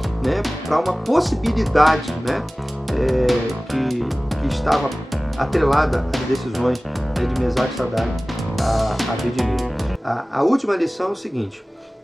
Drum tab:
CC |--------------|--------------|--------------|--------------|
HH |x-x-x-x-x-x-x-|x-x-x-x-x-x-x-|x-x-x-x-x-x-x-|x-x-x-x-x-x-x-|
SD |----o---------|----o-o-------|----o---------|----o-o---o---|
T1 |--------------|--------------|--------------|--------------|
FT |--------------|--------------|--------------|--------------|
BD |o-o---------o-|o-o-----------|o-o---------o-|o-o-----o---o-|

CC |--------------|--------------|x-------------|
HH |x-x-x-x-x-x-x-|x-x-x-x-x-x-x-|x-x-x-x-x-x-x-|
SD |----o---o-----|----o---o--o--|--o-o-o-------|
T1 |--------------|---------o----|--------------|
FT |--------------|------------oo|--------------|
BD |o-o---------o-|o-o-----o-----|o-------o---o-|